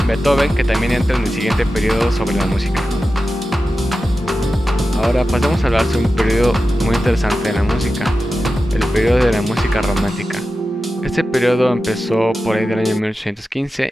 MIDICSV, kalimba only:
0, 0, Header, 1, 2, 480
1, 0, Start_track
1, 0, Time_signature, 4, 2, 24, 8
1, 0, Key_signature, -2, "minor"
1, 0, Tempo, 504202
1, 12387, End_track
2, 0, Start_track
2, 0, Title_t, "Kalimba"
2, 0, Program_c, 0, 108
2, 477, Note_on_c, 0, 65, 76
2, 549, Note_off_c, 0, 65, 0
2, 717, Note_on_c, 0, 55, 100
2, 837, Note_off_c, 0, 55, 0
2, 851, Note_on_c, 0, 53, 96
2, 946, Note_off_c, 0, 53, 0
2, 1198, Note_on_c, 0, 62, 92
2, 1324, Note_off_c, 0, 62, 0
2, 1332, Note_on_c, 0, 55, 97
2, 1432, Note_off_c, 0, 55, 0
2, 1438, Note_on_c, 0, 50, 73
2, 1564, Note_off_c, 0, 50, 0
2, 1573, Note_on_c, 0, 53, 75
2, 1672, Note_off_c, 0, 53, 0
2, 1919, Note_on_c, 0, 65, 77
2, 1990, Note_off_c, 0, 65, 0
2, 2159, Note_on_c, 0, 55, 101
2, 2278, Note_off_c, 0, 55, 0
2, 2292, Note_on_c, 0, 53, 96
2, 2387, Note_off_c, 0, 53, 0
2, 2639, Note_on_c, 0, 67, 101
2, 2765, Note_off_c, 0, 67, 0
2, 2772, Note_on_c, 0, 62, 74
2, 2866, Note_off_c, 0, 62, 0
2, 2878, Note_on_c, 0, 55, 100
2, 2949, Note_off_c, 0, 55, 0
2, 3358, Note_on_c, 0, 65, 76
2, 3429, Note_off_c, 0, 65, 0
2, 3599, Note_on_c, 0, 55, 99
2, 3718, Note_off_c, 0, 55, 0
2, 3730, Note_on_c, 0, 53, 109
2, 3826, Note_off_c, 0, 53, 0
2, 4077, Note_on_c, 0, 67, 101
2, 4204, Note_off_c, 0, 67, 0
2, 4212, Note_on_c, 0, 62, 69
2, 4306, Note_off_c, 0, 62, 0
2, 4318, Note_on_c, 0, 55, 95
2, 4389, Note_off_c, 0, 55, 0
2, 4798, Note_on_c, 0, 65, 84
2, 4869, Note_off_c, 0, 65, 0
2, 5037, Note_on_c, 0, 55, 98
2, 5157, Note_off_c, 0, 55, 0
2, 5171, Note_on_c, 0, 53, 99
2, 5266, Note_off_c, 0, 53, 0
2, 5519, Note_on_c, 0, 67, 104
2, 5644, Note_off_c, 0, 67, 0
2, 5652, Note_on_c, 0, 62, 79
2, 5747, Note_off_c, 0, 62, 0
2, 5758, Note_on_c, 0, 55, 98
2, 5829, Note_off_c, 0, 55, 0
2, 6236, Note_on_c, 0, 65, 75
2, 6308, Note_off_c, 0, 65, 0
2, 6475, Note_on_c, 0, 55, 100
2, 6596, Note_off_c, 0, 55, 0
2, 6607, Note_on_c, 0, 53, 98
2, 6704, Note_off_c, 0, 53, 0
2, 6955, Note_on_c, 0, 67, 102
2, 7083, Note_off_c, 0, 67, 0
2, 7087, Note_on_c, 0, 62, 80
2, 7184, Note_off_c, 0, 62, 0
2, 7195, Note_on_c, 0, 55, 91
2, 7268, Note_off_c, 0, 55, 0
2, 7675, Note_on_c, 0, 65, 76
2, 7748, Note_off_c, 0, 65, 0
2, 7915, Note_on_c, 0, 55, 98
2, 8036, Note_off_c, 0, 55, 0
2, 8050, Note_on_c, 0, 53, 97
2, 8146, Note_off_c, 0, 53, 0
2, 8395, Note_on_c, 0, 67, 107
2, 8523, Note_off_c, 0, 67, 0
2, 8530, Note_on_c, 0, 62, 71
2, 8626, Note_off_c, 0, 62, 0
2, 8637, Note_on_c, 0, 55, 96
2, 8709, Note_off_c, 0, 55, 0
2, 9115, Note_on_c, 0, 65, 77
2, 9188, Note_off_c, 0, 65, 0
2, 9355, Note_on_c, 0, 55, 101
2, 9476, Note_off_c, 0, 55, 0
2, 9488, Note_on_c, 0, 53, 114
2, 9585, Note_off_c, 0, 53, 0
2, 9594, Note_on_c, 0, 55, 91
2, 9667, Note_off_c, 0, 55, 0
2, 10074, Note_on_c, 0, 65, 69
2, 10147, Note_off_c, 0, 65, 0
2, 10315, Note_on_c, 0, 55, 91
2, 10436, Note_off_c, 0, 55, 0
2, 10449, Note_on_c, 0, 53, 88
2, 10545, Note_off_c, 0, 53, 0
2, 10795, Note_on_c, 0, 67, 88
2, 10923, Note_off_c, 0, 67, 0
2, 10929, Note_on_c, 0, 62, 72
2, 11025, Note_off_c, 0, 62, 0
2, 11035, Note_on_c, 0, 55, 92
2, 11108, Note_off_c, 0, 55, 0
2, 11514, Note_on_c, 0, 65, 72
2, 11587, Note_off_c, 0, 65, 0
2, 11755, Note_on_c, 0, 55, 92
2, 11876, Note_off_c, 0, 55, 0
2, 11888, Note_on_c, 0, 53, 91
2, 11985, Note_off_c, 0, 53, 0
2, 12235, Note_on_c, 0, 67, 93
2, 12363, Note_off_c, 0, 67, 0
2, 12387, End_track
0, 0, End_of_file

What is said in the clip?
Beethoven, que también entran en el siguiente periodo sobre la música. Ahora pasemos a hablar sobre un periodo muy interesante de la música, el periodo de la música romántica. Este periodo empezó por ahí del año 1815